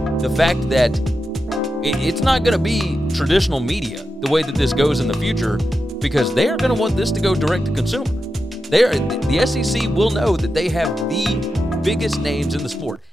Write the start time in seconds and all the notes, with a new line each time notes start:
Already playing: D2 A3 D4 E4 G4 C5
0.06 low woodblock
0.19 shaker
0.35 C2, closed hi-hat, shaker
0.48 finger snap, closed hi-hat, shaker
0.77 D2, closed hi-hat, shaker
0.94 kick, closed hi-hat, shaker
1.06 kick, closed hi-hat, shaker
1.23 shaker
1.35 kick, closed hi-hat, shaker
1.48 A3 D4 E4 G4, closed hi-hat, low woodblock, shaker
1.53 C5
1.64 closed hi-hat, shaker
1.93 C2, finger snap, closed hi-hat, low woodblock, shaker
2.10 closed hi-hat, shaker
2.19 E2 G3 D4 E4 F#4, kick, closed hi-hat, shaker
2.25 E5
2.52 shaker
2.68 D2, closed hi-hat, shaker
2.81 finger snap, closed hi-hat, shaker
3.10 E2, closed hi-hat, shaker
3.26 closed hi-hat, shaker
3.39 B1, kick, closed hi-hat, shaker
3.56 shaker
3.68 kick, closed hi-hat, shaker
3.85 closed hi-hat, shaker
3.97 closed hi-hat, shaker
4.26 finger snap, closed hi-hat, shaker
4.43 closed hi-hat, low woodblock, shaker
4.53 B1 A3 B3 E4 F#4, kick, closed hi-hat, shaker
4.58 B4
4.72 low woodblock
4.84 shaker
5.01 A1, closed hi-hat, shaker
5.13 finger snap, closed hi-hat, shaker
5.43 B1, closed hi-hat, shaker
5.59 kick, closed hi-hat, shaker
5.72 kick, closed hi-hat, shaker
5.89 shaker
6.01 kick, closed hi-hat, shaker
6.16 A3 B3 E4 F#4, closed hi-hat, low woodblock, shaker
6.21 B4
6.30 closed hi-hat, shaker
6.59 A1, finger snap, closed hi-hat, low woodblock, shaker
6.76 closed hi-hat, shaker
6.86 A1 A3 C4 E4, kick, closed hi-hat, shaker
6.90 G4 D5
7.18 shaker
7.35 G1, closed hi-hat, shaker
7.48 finger snap, closed hi-hat, shaker
7.76 A1, closed hi-hat, shaker
7.93 closed hi-hat, shaker
8.05 kick, closed hi-hat, shaker
8.23 shaker
8.34 kick, closed hi-hat, shaker
8.52 closed hi-hat, shaker
8.64 closed hi-hat, shaker
8.92 G1 A3 C4 E4 G4 B4, finger snap, closed hi-hat, shaker
9.10 closed hi-hat, low woodblock, shaker
9.19 D2 A3 D4 E4 G4, kick, closed hi-hat, shaker
9.24 C5
9.39 low woodblock
9.52 shaker
9.68 C2, closed hi-hat, shaker
9.80 finger snap, closed hi-hat, shaker
10.10 D2, closed hi-hat, shaker
10.26 kick, closed hi-hat, shaker
10.39 kick, closed hi-hat, shaker
10.56 shaker
10.68 kick, closed hi-hat, shaker
10.82 A3 D4 E4 G4, closed hi-hat, low woodblock, shaker
10.87 C5
10.97 closed hi-hat, shaker
11.26 C2, finger snap, closed hi-hat, low woodblock, shaker
11.43 closed hi-hat, shaker
11.52 E2 G3 D4 E4 F#4, kick, closed hi-hat, shaker
11.57 E5
11.72 low woodblock, shaker
11.84 closed hi-hat, shaker
12.01 D2, closed hi-hat, shaker
12.13 finger snap, closed hi-hat, shaker
12.42 E2, closed hi-hat, shaker
12.59 closed hi-hat, shaker
12.71 closed hi-hat, shaker
12.88 shaker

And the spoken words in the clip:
the fact that it's not going to be traditional media the way that this goes in the future because they are going to want this to go direct to consumer. They are the SEC will know that they have the biggest names in the sport.